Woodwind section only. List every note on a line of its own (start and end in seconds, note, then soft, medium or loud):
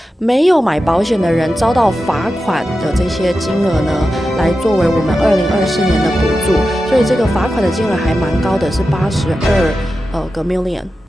0.79 5.05 G3 medium
0.79 5.05 E4 medium
0.79 2.90 B4 soft
0.79 5.05 E5 soft
2.94 5.08 C5 medium
5.10 7.25 A3 medium
5.10 7.25 D4 medium
5.10 7.25 D5 medium
5.10 7.25 F#5 medium
7.25 9.16 B3 medium
7.25 9.16 E4 medium
7.25 9.16 B4 medium
7.25 9.16 G5 medium
9.43 9.65 B3 medium
9.43 9.66 E4 medium
9.43 9.66 B4 medium
9.43 9.66 G5 medium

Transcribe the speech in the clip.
没有买保险的人遭到罚款的这些金额呢，来作为我们二零二四年的补助。所以这个罚款的金额还蛮高的，是八十二 呃个 million。